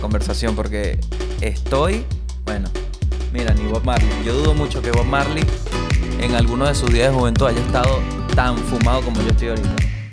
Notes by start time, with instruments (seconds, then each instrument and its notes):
0.11 808-style bass B1, kick, closed hi-hat
0.21 snare
0.30 snare, closed hi-hat
0.48 snare, closed hi-hat
0.66 closed hi-hat
0.84 808-style bass A1, closed hi-hat
0.94 kick
1.02 closed hi-hat
1.12 snare
1.20 snare, closed hi-hat
1.30 snare
1.38 808-style bass B1, closed hi-hat
1.57 closed hi-hat
1.66 snare
1.75 snare, closed hi-hat
1.84 kick
1.93 snare, closed hi-hat
2.11 kick, closed hi-hat
2.29 closed hi-hat
2.48 snare, closed hi-hat
2.57 808-style bass F#1
2.66 closed hi-hat
2.75 snare, closed hi-hat
2.94 closed hi-hat
3.02 808-style bass B1, kick, closed hi-hat
3.12 snare
3.20 snare, closed hi-hat
3.38 snare, closed hi-hat
3.57 closed hi-hat
3.75 808-style bass A1, closed hi-hat
3.84 kick
3.93 closed hi-hat
4.03 snare
4.11 snare, closed hi-hat
4.21 snare
4.29 808-style bass B1, snare, closed hi-hat
4.34 snare, closed hi-hat
4.39 snare, closed hi-hat
4.43 snare, closed hi-hat
4.47 snare, closed hi-hat
4.57 kick, closed hi-hat
4.66 snare
4.75 snare, closed hi-hat
4.84 snare, closed hi-hat
5.02 kick, closed hi-hat
5.20 snare, closed hi-hat
5.38 snare, closed hi-hat
5.48 808-style bass F#1, snare, closed hi-hat
5.52 snare, closed hi-hat
5.57 open hi-hat
5.66 snare
5.75 snare, closed hi-hat
5.93 808-style bass A1, kick, closed hi-hat
6.03 snare
6.11 snare, closed hi-hat
6.29 snare, closed hi-hat
6.48 closed hi-hat
6.66 808-style bass G1, closed hi-hat
6.75 kick
6.84 closed hi-hat
6.94 snare
7.02 snare, closed hi-hat
7.12 snare
7.20 808-style bass A1, closed hi-hat
7.39 closed hi-hat
7.48 snare
7.57 snare, closed hi-hat
7.66 kick
7.75 snare, closed hi-hat
7.93 kick, closed hi-hat
8.11 closed hi-hat
8.29 snare, closed hi-hat
8.39 808-style bass E1
8.47 closed hi-hat
8.57 snare, closed hi-hat
8.75 closed hi-hat
8.84 808-style bass A1, kick, closed hi-hat
8.93 snare
9.02 snare, closed hi-hat
9.20 snare, closed hi-hat
9.38 closed hi-hat
9.57 808-style bass G1, closed hi-hat
9.66 kick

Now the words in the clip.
conversación porque estoy, bueno, mira, ni Bob Marley. Yo dudo mucho que Bob Marley en alguno de sus días de juventud haya estado tan fumado como yo estoy ahorita.